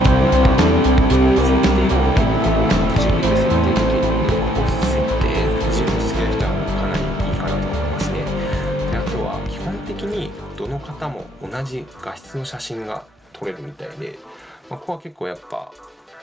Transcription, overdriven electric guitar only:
X:1
M:4/4
L:1/8
Q:1/4=113
K:Gdor
V:1 name="Overdriven electric guitar"
[C,G,CEG] [CEG] [G,CEG] [CEG] [C,G,CEG] [CEG]2 [CEG] | [A,,E,CEA] [CEA] [E,CEA] [CEA] [A,,E,CEA] [CEA]2 [CEA] | [A,,E,CEA] [CEA] [E,CEA] [CEA] [A,,E,CEA] [CEA]2 [CEA] | [G,,D,G,B,DB] [G,B,DB] [G,B,DB] [G,B,DB] [G,,D,G,B,DB] [G,B,DB]2 [G,B,DB] |
[G,,D,G,B,DB] [G,B,DB] [G,B,DB] [G,B,DB] [G,,D,G,B,DB] [G,B,DB]2 [G,B,DB] | [B,,D,F,B,DB] [F,B,DB] [F,B,DB] [F,B,DB] [B,,D,F,B,DB] [F,B,DB]2 [F,B,DB] | [B,,D,F,B,DB] [F,B,DB] [F,B,DB] [F,B,DB] [B,,D,F,B,DB] [F,B,DB]2 [F,B,DB] |]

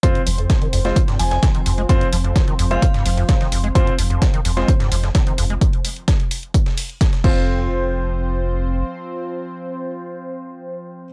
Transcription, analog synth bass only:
X:1
M:4/4
L:1/8
Q:1/4=129
K:Cm
V:1 name="Analog synth bass" clef=bass
z F,,, z F,,, z F,,, z F,,, | z F,,, z F,,, z F,,, z F,,, | z F,,, z F,,, z F,,, z F,,, | z6 z F,,,- |
F,,,6 z2 | z8 |]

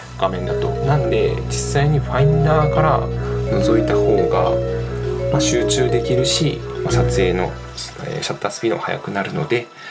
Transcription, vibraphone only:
X:1
M:3/4
L:1/16
Q:1/4=105
K:Blyd
V:1 name="Vibraphone"
z2 d z e z c z A z G z | z2 d z e z c z A z G z | c z d z e z c z A z G z | c z d z e z c z A z G z |
B2 z8 z2 |]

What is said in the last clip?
画面だと。なんで実際にファインダーから覗いた方が、まあ、集中できるし、まあ、撮影の、え、シャッタースピードも速くなるので、